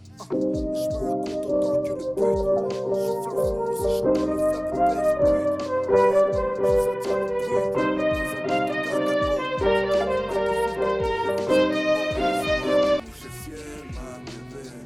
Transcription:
0.30 0.85 C3 medium
0.30 0.86 G3 medium
0.30 0.86 D#4 medium
0.30 0.53 C5 loud
0.35 0.87 C5 medium
0.56 1.00 D#5 medium
1.00 1.37 C3 medium
1.00 1.38 G3 medium
1.00 1.38 D#4 medium
1.00 1.23 F5 medium
1.05 1.39 C5 medium
1.26 1.46 D#5 loud
1.47 2.01 C3 medium
1.47 2.02 G3 medium
1.47 2.03 D#4 medium
1.47 1.93 D5 loud
1.52 2.04 C5 medium
1.96 2.16 C5 medium
2.17 2.44 G3 loud
2.17 2.45 G4 medium
2.17 2.39 A#4 loud
2.17 2.46 A#4 medium
2.22 2.47 D5 loud
2.42 2.62 D5 medium
2.51 2.79 G3 medium
2.51 2.80 G4 medium
2.51 2.81 A#4 medium
2.56 2.82 F5 medium
2.66 2.85 C5 medium
2.86 3.23 G3 medium
2.86 3.24 G4 medium
2.86 3.32 A#4 medium
2.86 3.25 A#4 medium
2.91 3.25 D5 medium
3.32 3.69 G3 medium
3.32 3.70 G4 medium
3.32 3.71 A#4 medium
3.32 3.55 C5 medium
3.38 3.72 D5 medium
3.59 3.78 A#4 medium
3.79 3.98 G3 medium
3.79 3.99 G4 medium
3.79 4.00 A#4 medium
3.84 4.01 D5 medium
4.02 4.57 C3 medium
4.02 4.58 G3 medium
4.02 4.59 D#4 loud
4.02 4.25 C5 loud
4.08 4.59 C5 loud
4.28 4.72 D#5 medium
4.72 5.09 C3 medium
4.72 5.10 G3 medium
4.72 5.10 D#4 medium
4.72 4.95 F5 medium
4.77 5.11 C5 medium
4.98 5.18 D#5 medium
5.19 5.73 C3 medium
5.19 5.74 G3 medium
5.19 5.75 D#4 medium
5.19 5.65 D5 medium
5.24 5.76 C5 medium
5.68 5.88 C5 medium
5.89 6.16 G3 loud
5.89 6.17 G4 medium
5.89 6.11 B4 loud
5.89 6.18 B4 medium
5.94 6.19 D5 loud
6.14 6.34 D5 medium
6.24 6.51 G3 medium
6.24 6.52 G4 medium
6.24 6.53 B4 medium
6.29 6.54 D5 medium
6.38 6.58 C5 medium
6.58 6.95 G3 medium
6.58 6.96 G4 medium
6.58 7.05 B4 medium
6.58 6.97 B4 medium
6.63 6.98 D5 medium
7.05 7.42 G3 medium
7.05 7.43 G4 medium
7.05 7.43 B4 medium
7.05 7.27 C5 medium
7.10 7.44 D5 medium
7.31 7.51 B4 medium
7.51 7.70 G3 medium
7.51 7.71 G4 medium
7.51 7.72 B4 medium
7.56 7.73 D5 medium
7.74 8.29 C3 medium
7.74 8.30 G3 medium
7.74 8.31 D#4 medium
7.74 7.97 C5 loud
7.79 8.31 C5 medium
8.00 8.44 D#5 medium
8.44 8.81 C3 medium
8.44 8.82 G3 medium
8.44 8.83 D#4 medium
8.44 8.67 F5 medium
8.49 8.83 C5 medium
8.70 8.90 D#5 medium
8.91 9.45 C3 medium
8.91 9.46 G3 medium
8.91 9.47 D#4 medium
8.91 9.37 D5 loud
8.96 9.48 C5 medium
9.40 9.60 C5 medium
9.61 9.89 G3 loud
9.61 9.89 G4 medium
9.61 9.83 A#4 loud
9.61 9.90 A#4 medium
9.66 9.91 D5 loud
9.87 10.06 D5 medium
9.96 10.23 G3 medium
9.96 10.24 G4 medium
9.96 10.25 A#4 medium
10.01 10.26 F5 medium
10.10 10.30 C5 medium
10.30 10.67 G3 medium
10.30 10.68 G4 medium
10.30 10.77 A#4 medium
10.30 10.69 A#4 medium
10.36 10.70 D5 medium
10.77 11.13 G3 medium
10.77 11.14 G4 medium
10.77 11.15 A#4 medium
10.77 10.99 C5 medium
10.82 11.16 D5 medium
11.03 11.22 A#4 medium
11.23 11.42 G3 medium
11.23 11.43 G4 medium
11.23 11.44 A#4 medium
11.28 11.45 D5 medium
11.47 12.01 C3 medium
11.47 12.02 G3 medium
11.47 12.03 D#4 loud
11.47 11.69 C5 loud
11.52 12.04 C5 loud
11.72 12.16 D#5 medium
12.16 12.53 C3 medium
12.16 12.54 G3 medium
12.16 12.55 D#4 medium
12.16 12.39 F5 medium
12.21 12.56 C5 medium
12.42 12.62 D#5 medium
12.63 13.00 C3 medium
12.63 13.00 G3 medium
12.63 13.00 D#4 medium
12.63 13.00 D5 medium
12.68 13.00 C5 medium

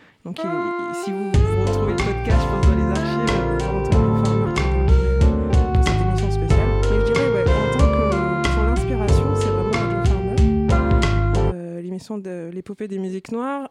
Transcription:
0.39 1.05 F4 medium
1.03 1.34 G4 medium
1.34 1.85 G1 loud
1.34 1.90 A4 medium
1.34 kick loud
1.34 closed hi-hat medium
1.65 1.91 D3 medium
1.65 1.91 G3 medium
1.65 1.92 C4 medium
1.65 1.92 F4 medium
1.65 1.93 A4 medium
1.65 closed hi-hat medium
1.87 2.01 F4 medium
1.87 muted upright bass stroke soft
1.98 2.60 A#1 medium
1.98 2.33 G4 medium
1.98 cross-stick loud
1.98 closed hi-hat medium
2.29 3.22 D3 medium
2.29 3.23 G3 medium
2.29 3.23 C4 medium
2.29 2.96 F4 medium
2.29 3.24 F4 medium
2.29 3.24 A4 medium
2.29 kick medium
2.29 open hi-hat medium
2.63 3.25 D2 medium
2.63 kick medium
2.63 closed hi-hat medium
2.95 3.62 F4 medium
2.95 closed hi-hat medium
3.26 3.89 A#1 medium
3.26 3.89 D3 medium
3.26 3.90 G3 medium
3.26 3.91 C4 medium
3.26 3.92 F4 medium
3.26 3.93 A#4 medium
3.26 cross-stick loud
3.26 closed hi-hat loud
3.60 3.94 G4 medium
3.60 closed hi-hat medium
3.91 4.43 A1 loud
3.91 4.84 D3 medium
3.91 4.84 G3 medium
3.91 4.85 C4 medium
3.91 4.85 F4 medium
3.91 4.47 A4 medium
3.91 4.86 A4 medium
3.91 kick loud
3.91 closed hi-hat medium
4.25 closed hi-hat medium
4.45 4.58 F4 medium
4.45 muted upright bass stroke soft
4.56 5.21 C2 medium
4.56 4.90 G4 medium
4.56 cross-stick loud
4.56 closed hi-hat medium
4.88 5.28 A#4 medium
4.88 kick medium
4.88 open hi-hat medium
5.19 5.83 D2 medium
5.19 5.61 F#3 medium
5.19 5.61 A#3 medium
5.19 5.62 C4 medium
5.19 5.62 D4 medium
5.19 5.63 A4 medium
5.19 kick medium
5.19 closed hi-hat medium
5.50 6.20 F#4 medium
5.50 5.55 G4 medium
5.50 kick medium
5.54 closed hi-hat medium
5.75 kick medium
5.86 6.47 G#1 medium
5.86 cross-stick loud
5.86 closed hi-hat medium
6.18 6.50 G4 medium
6.18 closed hi-hat medium
6.49 7.01 G1 loud
6.49 7.42 D3 medium
6.49 7.42 G3 medium
6.49 7.43 C4 medium
6.49 7.43 F4 medium
6.49 6.60 G#4 soft
6.49 6.84 A4 loud
6.49 kick loud
6.49 closed hi-hat medium
6.59 7.47 G4 medium
6.83 7.49 A#4 loud
6.83 closed hi-hat medium
7.04 muted upright bass stroke soft
7.15 7.76 A#1 medium
7.15 cross-stick loud
7.15 closed hi-hat medium
7.45 8.39 D3 medium
7.45 8.39 G3 medium
7.45 8.39 C4 medium
7.45 8.40 F4 medium
7.45 8.40 A#4 medium
7.45 7.81 C5 medium
7.45 kick medium
7.45 open hi-hat medium
7.79 8.41 D2 medium
7.79 8.14 D5 loud
7.79 kick medium
7.79 closed hi-hat medium
8.12 8.78 F4 loud
8.12 closed hi-hat medium
8.44 8.75 C2 medium
8.44 cross-stick loud
8.44 closed hi-hat loud
8.76 9.07 A#1 medium
8.76 9.10 G4 medium
8.76 closed hi-hat medium
9.07 9.59 G1 medium
9.07 10.00 D3 medium
9.07 10.00 G3 medium
9.07 10.02 A#3 medium
9.07 10.01 C4 medium
9.07 10.01 F4 medium
9.07 9.75 A4 medium
9.07 kick loud
9.07 closed hi-hat medium
9.41 closed hi-hat medium
9.62 muted upright bass stroke soft
9.73 10.34 A#1 medium
9.73 10.08 F4 medium
9.73 cross-stick loud
9.73 closed hi-hat medium
10.05 10.70 G4 medium
10.05 kick medium
10.05 closed hi-hat medium
10.38 10.99 D2 medium
10.38 kick medium
10.38 closed hi-hat medium
10.68 10.95 D3 medium
10.68 10.95 G3 medium
10.68 10.95 C4 medium
10.68 10.96 F4 medium
10.68 11.38 F4 medium
10.68 10.96 G4 medium
10.68 kick medium
10.68 closed hi-hat medium
10.91 kick medium
11.02 11.53 G#1 medium
11.02 cross-stick loud
11.02 closed hi-hat medium
11.33 11.53 D3 medium
11.33 11.53 G3 medium
11.33 11.53 C4 medium
11.33 11.53 F4 medium
11.33 11.53 G4 medium
11.33 11.53 A4 medium
11.33 closed hi-hat medium

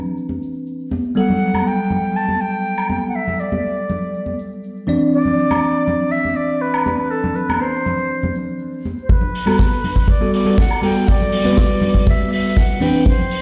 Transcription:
0.00 0.88 E3 medium
0.00 0.88 C4 medium
0.00 0.89 D4 medium
0.00 0.89 B4 medium
0.05 shaker soft
0.17 shaker soft
0.29 high conga medium
0.29 shaker soft
0.42 shaker medium
0.55 shaker soft
0.67 shaker soft
0.80 shaker soft
0.91 high conga medium
0.91 shaker medium
1.04 shaker soft
1.15 4.85 F#3 medium
1.15 4.85 G3 medium
1.15 4.85 B3 medium
1.15 4.86 A4 medium
1.15 1.69 F#5 medium
1.15 shaker soft
1.29 low conga medium
1.29 shaker soft
1.41 shaker medium
1.54 high conga medium
1.54 high woodblock medium
1.54 shaker soft
1.67 2.18 G5 medium
1.67 shaker soft
1.79 shaker soft
1.90 low conga medium
1.90 shaker medium
2.03 shaker soft
2.15 2.42 A5 loud
2.15 shaker soft
2.28 high conga medium
2.28 shaker soft
2.41 2.90 G5 loud
2.41 shaker medium
2.53 shaker soft
2.65 shaker soft
2.78 high woodblock medium
2.78 shaker soft
2.89 3.08 G5 medium
2.89 high conga medium
2.89 shaker medium
3.03 shaker soft
3.09 3.17 F#5 medium
3.15 3.41 E5 medium
3.15 shaker soft
3.28 low conga medium
3.28 shaker soft
3.40 4.39 D5 medium
3.40 shaker medium
3.52 high conga medium
3.52 shaker soft
3.64 shaker soft
3.77 shaker soft
3.89 low conga medium
3.89 shaker medium
4.02 shaker soft
4.14 shaker soft
4.26 high conga medium
4.26 shaker soft
4.39 shaker medium
4.52 shaker soft
4.64 shaker medium
4.76 shaker soft
4.87 8.81 E3 medium
4.87 8.82 C4 medium
4.87 8.82 D4 medium
4.87 8.82 D5 medium
4.87 high conga medium
4.87 shaker medium
5.01 shaker soft
5.13 6.13 D5 loud
5.13 shaker soft
5.25 low conga medium
5.25 shaker soft
5.38 shaker medium
5.51 high conga medium
5.51 high woodblock medium
5.51 shaker soft
5.63 shaker soft
5.76 shaker soft
5.87 low conga medium
5.87 shaker medium
6.00 shaker soft
6.11 6.38 E5 loud
6.11 shaker soft
6.25 high conga medium
6.25 shaker soft
6.36 6.63 D5 loud
6.36 shaker medium
6.50 shaker soft
6.61 7.12 B4 medium
6.61 shaker medium
6.74 high woodblock medium
6.74 shaker soft
6.86 high conga medium
6.86 shaker medium
6.99 shaker soft
7.10 7.37 A4 medium
7.10 shaker soft
7.24 low conga medium
7.24 shaker soft
7.35 7.63 B4 medium
7.35 shaker medium
7.49 high conga medium
7.49 high woodblock medium
7.49 shaker soft
7.61 8.35 C5 medium
7.61 shaker soft
7.73 shaker soft
7.86 low conga medium
7.86 shaker medium
7.98 shaker soft
8.10 shaker soft
8.23 high conga medium
8.23 low conga medium
8.23 shaker soft
8.35 shaker medium
8.47 shaker soft
8.59 shaker medium
8.73 shaker soft
8.85 high conga medium
8.85 shaker medium
8.98 shaker soft
9.03 9.11 C5 medium
9.09 10.11 B4 medium
9.09 kick loud
9.09 shaker medium
9.21 low conga medium
9.21 shaker soft
9.34 open hi-hat medium
9.34 shaker medium
9.46 9.56 G3 medium
9.46 9.57 B3 medium
9.46 9.57 F#4 medium
9.46 9.57 A4 medium
9.46 high conga medium
9.46 high woodblock medium
9.46 shaker soft
9.59 kick loud
9.59 snare loud
9.59 shaker soft
9.71 shaker soft
9.84 open hi-hat medium
9.84 low conga medium
9.84 shaker medium
9.96 kick medium
9.96 shaker soft
10.08 10.33 D5 loud
10.08 kick loud
10.08 shaker soft
10.21 10.43 G3 medium
10.21 10.43 B3 medium
10.21 10.43 F#4 medium
10.21 10.43 A4 loud
10.21 high conga medium
10.21 shaker soft
10.34 10.57 D5 medium
10.34 open hi-hat loud
10.34 shaker medium
10.45 10.56 G3 medium
10.45 10.56 B3 medium
10.45 10.56 F#4 medium
10.45 10.56 A4 medium
10.45 shaker soft
10.58 10.82 F#5 loud
10.58 kick loud
10.58 snare loud
10.58 shaker medium
10.70 high woodblock medium
10.70 shaker soft
10.82 11.42 G3 medium
10.82 11.42 B3 medium
10.82 11.42 F#4 medium
10.82 11.43 A4 medium
10.82 11.10 G5 loud
10.82 open hi-hat loud
10.82 high conga medium
10.82 shaker medium
10.96 shaker soft
11.07 12.07 D5 loud
11.07 kick loud
11.07 shaker soft
11.20 low conga medium
11.20 shaker soft
11.32 open hi-hat loud
11.32 shaker medium
11.44 12.78 G3 medium
11.44 12.78 B3 medium
11.44 12.79 F#4 medium
11.44 12.79 B4 loud
11.44 high conga medium
11.44 shaker soft
11.57 kick loud
11.57 snare loud
11.57 shaker soft
11.70 shaker soft
11.81 open hi-hat medium
11.81 low conga loud
11.81 shaker medium
11.94 kick medium
11.94 shaker soft
12.07 12.31 E5 loud
12.07 kick loud
12.07 shaker soft
12.19 high conga medium
12.19 shaker soft
12.32 12.59 E5 loud
12.32 open hi-hat loud
12.32 shaker medium
12.45 shaker soft
12.57 12.84 F#5 medium
12.57 kick loud
12.57 snare loud
12.57 shaker soft
12.69 shaker soft
12.80 13.06 E3 medium
12.80 13.06 C4 medium
12.80 13.06 D4 medium
12.80 13.07 B4 medium
12.80 13.07 G5 loud
12.80 open hi-hat medium
12.80 high conga loud
12.80 shaker medium
12.95 shaker soft
13.06 13.41 C5 medium
13.06 kick loud
13.06 shaker soft
13.19 low conga medium
13.19 shaker soft
13.31 open hi-hat loud
13.31 shaker medium

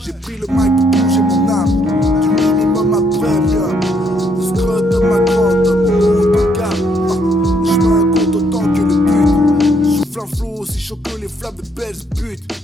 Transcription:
0.48 1.89 F#2 soft
0.48 1.42 C4 soft
0.95 2.29 G#3 soft
0.95 1.89 A#3 soft
0.95 2.30 C#4 soft
0.95 1.90 F#4 soft
1.40 1.86 C#4 soft
1.85 3.25 C#2 soft
1.85 2.75 D#4 soft
2.30 3.25 G#3 soft
2.30 3.25 B3 soft
2.30 3.67 C#4 soft
2.30 3.68 F4 soft
2.76 3.22 F4 soft
3.20 5.93 D#2 soft
3.20 3.68 D#4 soft
3.66 5.00 F#3 soft
3.66 5.00 A#3 soft
3.66 5.01 C#4 soft
3.66 5.02 F4 soft
3.66 4.58 F#4 soft
4.56 5.90 A#4 medium
5.01 6.32 F#3 soft
5.01 5.93 A#3 soft
5.01 5.94 C#4 soft
5.01 5.94 F4 soft
5.88 8.59 E2 soft
5.88 6.51 G#4 medium
6.33 7.66 F#3 soft
6.33 7.67 B3 soft
6.33 7.67 E4 soft
6.78 7.23 F#4 soft
7.22 8.16 E4 soft
7.67 9.04 F#3 soft
7.67 9.04 B3 soft
7.67 9.05 E4 soft
8.14 8.61 D#4 soft
8.60 10.03 E2 soft
8.60 10.03 D4 soft
9.05 10.03 F#3 soft
9.05 10.03 G#3 soft
9.05 10.03 B3 soft
9.05 10.03 E4 soft

